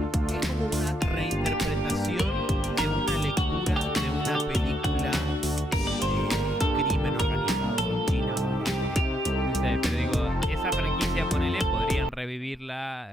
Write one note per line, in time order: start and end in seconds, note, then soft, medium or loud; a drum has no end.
0.00 0.99 D3 medium
0.00 3.33 D4 medium
0.00 0.99 F4 medium
0.00 0.99 A4 medium
0.13 0.34 D2 medium
0.13 0.43 A3 medium
0.13 0.43 D4 medium
0.13 0.43 F4 loud
0.13 kick loud
0.13 closed hi-hat medium
0.29 closed hi-hat medium
0.43 0.64 D2 loud
0.43 snare loud
0.43 closed hi-hat medium
0.58 0.87 A3 medium
0.58 0.87 D4 medium
0.58 0.87 F4 loud
0.72 0.93 D2 loud
0.72 open hi-hat medium
0.87 closed hi-hat soft
1.02 1.22 G1 loud
1.02 1.21 A#3 medium
1.02 3.35 A#3 medium
1.02 1.21 D4 medium
1.02 1.46 F4 medium
1.02 1.21 G4 medium
1.02 3.35 G4 medium
1.02 kick loud
1.02 closed hi-hat medium
1.31 1.52 G1 loud
1.31 1.61 A#3 medium
1.31 1.61 D4 medium
1.31 1.61 G4 medium
1.31 closed hi-hat medium
1.46 2.22 G4 medium
1.46 closed hi-hat medium
1.61 1.81 G1 loud
1.61 snare loud
1.61 clap medium
1.61 closed hi-hat medium
1.75 2.05 A#3 medium
1.75 2.05 D4 medium
1.75 2.05 G4 medium
1.90 2.11 G2 loud
1.90 closed hi-hat medium
2.05 closed hi-hat medium
2.19 2.40 G1 loud
2.19 2.39 A#3 medium
2.19 2.39 D4 medium
2.19 2.39 G4 medium
2.19 2.78 C5 loud
2.19 kick loud
2.19 closed hi-hat medium
2.49 2.70 G1 medium
2.49 2.78 A#3 medium
2.49 2.78 D4 medium
2.49 2.78 G4 medium
2.49 kick medium
2.49 closed hi-hat medium
2.64 closed hi-hat medium
2.78 2.99 G1 loud
2.78 3.07 A#4 loud
2.78 snare loud
2.78 clap medium
2.78 closed hi-hat medium
2.93 3.22 A#3 medium
2.93 3.22 D4 medium
2.93 3.22 G4 medium
3.08 3.28 G1 loud
3.08 3.37 G4 medium
3.08 open hi-hat medium
3.22 closed hi-hat soft
3.37 3.58 D2 loud
3.37 5.70 D3 medium
3.37 3.57 A3 medium
3.37 5.70 D4 medium
3.37 3.57 D4 medium
3.37 3.76 F#4 medium
3.37 5.70 F#4 medium
3.37 3.57 F#4 medium
3.37 5.70 A4 medium
3.37 kick loud
3.37 closed hi-hat medium
3.66 3.87 D2 loud
3.66 3.96 A3 medium
3.66 3.96 D4 medium
3.66 3.96 F#4 medium
3.66 kick loud
3.66 closed hi-hat medium
3.76 3.95 G4 medium
3.81 closed hi-hat medium
3.96 4.17 D2 loud
3.96 4.35 F#4 medium
3.96 snare loud
3.96 clap medium
3.96 closed hi-hat medium
4.11 4.40 A3 medium
4.11 4.40 D4 medium
4.11 4.40 A4 medium
4.25 4.46 D3 loud
4.25 closed hi-hat medium
4.35 4.40 G4 medium
4.40 closed hi-hat medium
4.55 4.75 D2 loud
4.55 4.74 A3 medium
4.55 4.74 D4 medium
4.55 4.74 F#4 medium
4.55 4.84 A4 medium
4.55 kick loud
4.55 closed hi-hat medium
4.84 5.05 D2 loud
4.84 5.14 A3 medium
4.84 5.14 D4 medium
4.84 5.14 F#4 medium
4.84 5.39 F#4 medium
4.84 kick medium
4.84 closed hi-hat medium
4.99 closed hi-hat medium
5.13 5.34 D2 loud
5.13 snare loud
5.13 clap medium
5.13 closed hi-hat medium
5.28 5.58 A3 medium
5.28 5.58 D4 medium
5.28 5.58 F#4 medium
5.43 5.64 D2 medium
5.43 open hi-hat medium
5.58 closed hi-hat soft
5.72 5.93 G1 loud
5.72 8.05 G3 medium
5.72 6.02 A#3 medium
5.72 8.05 A#3 medium
5.72 6.02 D4 medium
5.72 8.05 D4 medium
5.72 8.05 F4 medium
5.72 6.02 G4 medium
5.72 5.86 A#4 loud
5.72 kick loud
5.72 closed hi-hat medium
5.72 crash loud
5.87 6.01 D5 loud
6.02 6.22 G1 loud
6.02 6.31 C5 loud
6.02 closed hi-hat medium
6.17 6.46 A#3 medium
6.17 6.46 D4 medium
6.17 6.46 G4 medium
6.31 6.52 G1 loud
6.31 6.60 A#4 loud
6.31 snare loud
6.31 clap medium
6.31 closed hi-hat medium
6.61 6.81 G2 loud
6.61 6.80 A#3 medium
6.61 6.80 D4 medium
6.61 6.80 G4 medium
6.61 7.15 A4 loud
6.61 kick loud
6.61 closed hi-hat medium
6.90 7.11 G1 loud
6.90 7.19 A#3 medium
6.90 7.19 D4 medium
6.90 7.19 G4 medium
6.90 kick loud
6.90 closed hi-hat medium
7.19 7.40 G1 loud
7.19 7.78 A#4 loud
7.19 kick medium
7.19 closed hi-hat medium
7.34 7.54 A#3 medium
7.34 7.54 D4 medium
7.34 7.54 G4 medium
7.49 7.69 C2 medium
7.49 snare loud
7.49 clap medium
7.49 closed hi-hat medium
7.63 7.93 A#3 medium
7.63 7.93 D4 medium
7.63 7.93 A4 medium
7.78 7.99 A#1 medium
7.78 8.69 A4 loud
7.78 closed hi-hat medium
8.08 8.28 C2 loud
8.08 10.12 C3 medium
8.08 8.37 C4 medium
8.08 10.12 C4 medium
8.08 8.37 D#4 medium
8.08 12.09 D#4 medium
8.08 8.37 G4 medium
8.08 10.12 G4 medium
8.08 kick loud
8.08 closed hi-hat medium
8.37 8.58 C2 loud
8.37 closed hi-hat medium
8.52 8.81 C4 medium
8.52 8.81 D#4 medium
8.52 8.81 G4 medium
8.66 8.87 C2 loud
8.66 8.95 G4 medium
8.66 snare loud
8.66 clap medium
8.66 closed hi-hat medium
8.96 9.16 C3 loud
8.96 9.15 C4 medium
8.96 9.15 D#4 medium
8.96 9.15 G4 medium
8.96 9.80 G4 medium
8.96 kick medium
8.96 closed hi-hat medium
9.25 9.46 C2 loud
9.25 9.55 C4 medium
9.25 9.55 D#4 medium
9.25 9.55 A4 medium
9.25 closed hi-hat medium
9.55 9.75 C2 loud
9.55 closed hi-hat medium
9.69 9.89 C4 medium
9.69 9.89 D#4 medium
9.69 9.89 G4 loud
9.84 10.05 D#2 medium
9.84 snare loud
9.84 clap medium
9.84 closed hi-hat medium
9.99 10.12 C4 medium
9.99 10.13 D#4 medium
9.99 10.13 G4 medium
10.13 10.55 F1 loud
10.13 12.09 F3 medium
10.13 10.72 C4 loud
10.13 12.09 C4 medium
10.13 10.72 F4 medium
10.13 10.72 A4 loud
10.13 12.09 A4 medium
10.13 kick loud
10.13 closed hi-hat medium
10.43 10.72 A4 medium
10.43 kick loud
10.43 closed hi-hat medium
10.72 10.93 F1 medium
10.72 11.27 C5 loud
10.72 closed hi-hat medium
10.87 11.16 C4 medium
10.87 11.16 F4 medium
10.87 11.16 A4 medium
11.02 11.22 F1 loud
11.02 snare loud
11.02 clap medium
11.02 closed hi-hat medium
11.31 11.52 F2 loud
11.31 11.51 C4 medium
11.31 11.51 F4 medium
11.31 11.51 A4 medium
11.31 kick medium
11.31 closed hi-hat medium
11.60 11.81 F1 loud
11.60 11.90 C4 medium
11.60 11.90 F4 medium
11.60 11.90 A4 medium
11.60 12.09 A4 medium
11.60 kick loud
11.60 closed hi-hat medium
11.90 12.09 F1 loud
11.90 kick medium
11.90 closed hi-hat medium
12.05 12.09 C4 medium
12.05 12.09 F4 medium
12.05 12.09 A4 medium